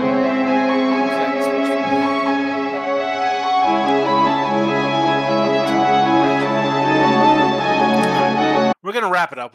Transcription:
0.02 0.76 C#2 soft
0.02 0.91 C4 medium
0.02 3.45 G#4 soft
0.02 0.24 C#5 soft
0.02 2.76 E5 soft
0.24 0.48 E5 soft
0.47 0.70 G#5 soft
0.71 0.93 C#6 soft
0.92 3.23 C#4 soft
0.92 1.15 G#5 soft
1.14 1.36 E5 soft
1.37 1.59 C#5 soft
1.58 1.81 E5 soft
1.82 2.59 G#1 medium
1.82 2.03 G#5 soft
2.04 2.29 C#6 soft
2.27 2.52 G#5 soft
2.52 2.76 E5 soft
2.75 2.99 C#5 soft
2.75 3.62 F#5 medium
2.98 3.22 E5 soft
3.22 3.44 G#5 soft
3.45 3.66 C#6 soft
3.64 8.73 C#2 soft
3.64 8.73 C#3 soft
3.64 3.85 G#3 soft
3.64 3.85 E4 soft
3.64 3.85 C#5 soft
3.64 4.06 G#5 medium
3.86 4.07 C#4 soft
3.86 4.07 G#4 soft
3.86 4.07 E5 soft
4.06 4.27 G#3 soft
4.06 4.27 E4 soft
4.06 4.27 C#5 soft
4.06 4.27 B5 medium
4.25 4.48 C#4 soft
4.25 4.46 G#4 soft
4.25 4.47 E5 soft
4.25 4.48 A5 medium
4.45 4.66 G#3 soft
4.45 4.65 E4 soft
4.45 4.66 E4 soft
4.45 4.65 C#5 soft
4.45 5.27 G#5 medium
4.66 4.88 C#4 soft
4.66 4.87 G#4 soft
4.66 4.87 E5 soft
4.85 5.07 G#3 soft
4.85 5.06 E4 soft
4.85 5.08 E4 soft
4.85 5.06 C#5 soft
5.05 5.27 C#4 soft
5.05 5.26 G#4 soft
5.05 5.26 E5 soft
5.24 5.43 E4 soft
5.24 5.45 E4 soft
5.24 5.43 C#5 soft
5.24 5.66 E5 medium
5.28 5.45 G#3 soft
5.44 5.66 C#4 soft
5.44 5.65 G#4 soft
5.44 5.65 E5 soft
5.63 5.86 G#3 soft
5.63 5.84 E4 soft
5.63 5.86 E4 soft
5.63 5.84 C#5 soft
5.68 6.06 F#5 medium
5.85 6.04 C#4 soft
5.85 6.04 G#4 soft
5.85 6.04 E5 soft
6.04 6.23 G#3 soft
6.04 6.23 E4 soft
6.04 6.22 C#5 soft
6.04 6.45 G#5 medium
6.22 6.44 C#4 soft
6.22 6.43 G#4 soft
6.22 6.43 E5 soft
6.43 6.64 G#3 soft
6.43 6.63 E4 soft
6.43 6.64 E4 soft
6.43 6.63 C#5 soft
6.43 7.59 A5 medium
6.62 6.84 C#4 soft
6.62 6.83 G#4 soft
6.62 6.83 E5 soft
6.82 7.01 F#3 soft
6.82 7.02 D#4 soft
6.82 7.02 A4 soft
6.82 7.02 D#5 soft
7.02 7.22 A3 soft
7.02 7.22 C#4 soft
7.02 7.23 F#4 soft
7.02 7.23 C#5 soft
7.22 7.42 F#3 soft
7.22 7.42 D#4 soft
7.22 7.42 A4 soft
7.22 7.42 D#5 soft
7.40 7.60 A3 soft
7.40 7.60 C#4 soft
7.40 7.61 F#4 soft
7.40 7.61 C#5 soft
7.61 7.79 F#3 soft
7.61 7.79 D#4 soft
7.61 7.79 A4 soft
7.61 7.79 D#5 soft
7.61 8.38 G#5 medium
7.80 7.99 A3 soft
7.80 7.99 C#4 soft
7.80 8.00 F#4 soft
7.80 8.00 C#5 soft
7.99 8.19 F#3 soft
7.99 8.19 D#4 soft
7.99 8.19 A4 soft
7.99 8.18 D#5 soft
8.18 8.38 A3 soft
8.18 8.38 C#4 soft
8.18 8.38 F#4 soft
8.18 8.38 C#5 soft
8.38 8.56 F#3 soft
8.38 8.56 D#4 soft
8.38 8.56 A4 soft
8.38 8.56 D#5 soft
8.38 8.73 F#5 medium
8.56 8.73 A3 soft
8.56 8.73 C#4 soft
8.56 8.73 F#4 soft
8.56 8.73 C#5 soft

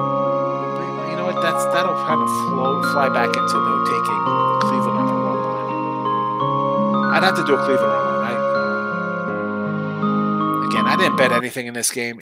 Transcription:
0.00 2.14 C#3 medium
0.00 2.05 G#3 medium
0.00 1.16 D#4 medium
0.00 2.07 F4 medium
0.00 0.61 G#4 medium
0.00 2.06 C#5 medium
0.00 1.29 C#6 medium
0.25 0.97 F4 soft
0.62 2.89 G#4 soft
0.97 1.73 F4 soft
0.97 2.76 D#5 medium
1.36 3.27 C#5 soft
1.36 3.03 F5 medium
1.36 1.53 D#6 medium
1.54 3.04 G#5 medium
1.72 3.54 F4 soft
1.72 3.12 A#5 medium
1.72 1.91 C#6 medium
2.09 4.30 A#2 medium
2.09 4.23 A#3 medium
2.09 4.23 C#4 medium
2.09 6.37 A#4 medium
2.09 2.66 C6 medium
2.47 4.30 F3 soft
2.65 2.81 D#6 medium
2.82 4.32 C#4 medium
2.82 3.38 F6 medium
3.20 3.89 A#4 medium
3.38 3.46 D#6 medium
3.54 6.07 F4 medium
3.54 4.10 C#6 medium
3.90 6.02 A#4 medium
4.09 4.27 A#5 medium
4.26 6.38 C3 medium
4.26 6.45 C3 medium
4.26 11.40 G#3 medium
4.26 6.39 D#4 medium
4.26 4.32 C6 medium
4.32 4.39 A#5 medium
4.39 5.65 C6 medium
4.62 6.45 G#3 medium
4.98 6.47 C4 medium
5.34 6.05 G#4 medium
5.69 8.40 D#4 medium
5.69 6.02 A#5 medium
6.05 7.83 G#4 medium
6.05 6.21 C6 medium
6.40 8.61 C#3 medium
6.40 9.26 F4 medium
6.40 9.26 C#5 medium
6.40 6.90 C#6 medium
6.77 8.61 G#3 soft
6.94 7.05 D#6 medium
7.03 7.11 F#6 medium
7.10 9.65 F4 medium
7.10 7.85 F6 medium
7.48 8.19 C#5 medium
7.82 10.10 G#4 medium
7.82 8.57 C#6 medium
8.20 10.11 C#5 medium
8.55 9.26 G#2 medium
8.55 9.24 F6 medium
8.91 9.34 F3 soft
9.28 10.81 G#2 medium
9.28 10.75 C4 medium
9.28 10.75 D#4 medium
9.65 10.81 D#3 soft
10.02 10.81 G#3 medium
10.02 10.40 D#6 medium
10.39 11.40 D#4 medium
10.39 10.78 C#6 medium
10.75 11.40 A#2 medium
10.75 11.40 C#4 medium
10.75 11.40 A#4 medium
10.75 11.33 C6 medium
11.13 11.40 F3 soft
11.32 11.40 D#6 medium

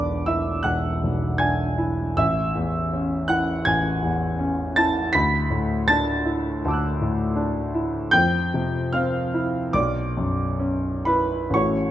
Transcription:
0.00 0.62 E1 soft
0.00 0.13 B1 soft
0.00 0.51 D4 soft
0.00 2.21 B4 medium
0.00 0.25 D5 medium
0.00 2.21 B5 medium
0.00 0.27 D6 medium
0.26 0.89 E4 soft
0.26 0.64 E5 medium
0.26 0.66 E6 medium
0.63 2.13 E1 soft
0.63 1.37 F#5 medium
0.63 1.40 F#6 medium
1.04 1.64 B1 soft
1.38 2.01 D4 soft
1.38 2.13 G#5 medium
1.38 2.17 G#6 medium
1.78 2.17 E4 soft
2.17 3.62 A1 medium
2.17 3.26 E5 medium
2.17 3.29 E6 medium
2.55 3.15 E2 soft
2.93 3.52 C#4 soft
3.28 3.87 E4 soft
3.28 3.63 F#5 medium
3.28 3.65 F#6 medium
3.65 5.10 A1 soft
3.65 4.73 G#5 medium
3.65 4.76 G#6 medium
4.03 4.62 E2 soft
4.39 4.99 C#4 medium
4.76 5.14 E4 medium
4.76 5.12 A5 medium
4.76 5.14 A6 loud
5.13 6.59 D2 medium
5.13 5.84 B5 medium
5.13 5.87 B6 loud
5.50 6.10 A2 medium
5.88 6.48 D4 soft
5.88 6.63 A5 medium
5.88 8.13 A6 loud
6.25 6.85 E4 medium
6.65 8.10 D2 medium
6.65 8.10 A5 soft
6.65 8.12 D6 soft
6.71 8.13 E6 soft
6.71 8.14 F#6 soft
7.01 7.58 A2 medium
7.36 7.96 D4 medium
7.74 8.14 E4 medium
8.11 9.70 F2 medium
8.11 8.90 G5 medium
8.11 8.93 G6 loud
8.54 9.18 C3 medium
8.93 9.57 C4 medium
8.93 9.70 F5 medium
8.93 9.73 F6 medium
9.34 9.74 E4 medium
9.73 11.49 B1 medium
9.73 11.01 D5 medium
9.73 11.05 D6 medium
10.17 10.87 F#2 soft
10.59 11.34 C#4 soft
11.05 11.52 E4 medium
11.05 11.51 B4 medium
11.05 11.54 B5 medium
11.50 11.90 A1 medium
11.50 11.90 A3 soft
11.50 11.90 C#4 soft
11.50 11.90 E4 soft
11.50 11.90 F#4 soft
11.50 11.90 C#6 medium
11.55 11.90 C#5 medium

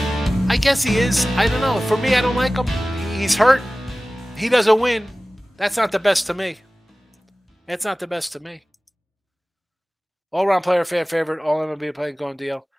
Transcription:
0.00 0.25 D2 medium
0.00 0.26 D3 medium
0.00 0.26 A3 medium
0.00 0.27 D4 loud
0.26 0.55 B1 medium
0.26 0.51 B2 medium
0.26 0.51 F#3 medium
0.26 kick loud
0.26 open hi-hat medium
0.56 kick medium
0.56 open hi-hat medium
0.87 1.16 B1 medium
0.87 1.11 B2 medium
0.87 1.12 F#3 medium
0.87 snare loud
0.87 open hi-hat medium
1.17 1.47 B1 medium
1.17 1.46 B2 medium
1.17 1.47 F#3 loud
1.17 1.47 B3 medium
1.17 open hi-hat medium
1.47 2.04 A1 medium
1.47 2.07 A2 medium
1.47 2.07 E3 loud
1.47 2.07 A3 loud
1.47 kick loud
1.47 open hi-hat medium
1.77 open hi-hat medium
2.07 2.36 B1 medium
2.07 2.37 B2 medium
2.07 2.38 F#3 medium
2.07 2.38 B3 loud
2.07 snare loud
2.07 open hi-hat medium
2.37 2.67 B1 medium
2.37 2.62 B2 medium
2.37 2.63 F#3 medium
2.37 open hi-hat medium
2.67 3.24 E2 medium
2.67 3.27 E3 loud
2.67 3.28 B3 medium
2.67 3.28 E4 loud
2.67 kick loud
2.67 open hi-hat medium
2.98 open hi-hat medium
3.28 3.85 B1 medium
3.28 3.88 B2 medium
3.28 3.88 F#3 loud
3.28 3.88 B3 loud
3.28 snare medium
3.28 open hi-hat medium
3.58 open hi-hat medium
3.88 4.44 B1 loud
3.88 4.48 B2 medium
3.88 4.48 F#3 loud
3.88 4.49 B3 loud
3.88 kick loud
3.88 open hi-hat medium
4.18 open hi-hat medium
4.48 muted picked electric bass stroke soft
4.48 muted overdriven electric guitar stroke medium
4.48 snare medium
4.48 open hi-hat medium
4.78 5.07 D2 loud
4.78 5.08 D3 medium
4.78 5.08 A3 medium
4.78 5.08 D4 loud
4.78 open hi-hat medium
5.08 5.36 B1 medium
5.08 5.33 B2 medium
5.08 5.33 F#3 medium
5.08 kick loud
5.08 open hi-hat medium
5.38 kick medium
5.38 open hi-hat medium
5.54 snare soft
5.68 5.96 B1 medium
5.68 5.93 B2 medium
5.68 5.93 F#3 medium
5.68 snare loud
5.68 open hi-hat medium
5.98 6.27 B1 medium
5.98 6.28 B2 medium
5.98 6.28 F#3 medium
5.98 6.28 B3 loud
5.98 open hi-hat medium
6.27 6.84 A1 medium
6.27 6.88 A2 medium
6.27 6.88 E3 loud
6.27 6.89 A3 loud
6.27 kick loud
6.27 open hi-hat medium
6.58 open hi-hat medium
6.88 7.17 B1 medium
6.88 7.18 B2 medium
6.88 7.18 F#3 loud
6.88 7.18 B3 loud
6.88 snare loud
6.88 open hi-hat medium
7.19 7.47 B1 medium
7.19 7.43 B2 medium
7.19 7.43 F#3 medium
7.19 open hi-hat medium
7.48 7.77 E2 medium
7.48 7.78 E3 medium
7.48 7.78 B3 medium
7.48 7.78 E4 loud
7.48 kick loud
7.48 snare medium
7.65 snare medium
7.78 8.07 B1 medium
7.78 8.08 B2 medium
7.78 8.08 F#3 medium
7.78 8.08 B3 medium
7.78 high tom medium
7.95 high tom medium
8.08 8.65 D2 medium
8.08 8.68 D3 medium
8.08 8.68 A3 medium
8.08 8.68 D4 loud
8.08 mid tom medium
8.24 mid tom medium
8.39 floor tom medium
8.53 floor tom medium

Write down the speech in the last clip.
I guess he is. I don't know. For me, I don't like him. He's hurt. He doesn't win. That's not the best to me. It's not the best to me. All round player, fan favorite, all MLB playing going DL.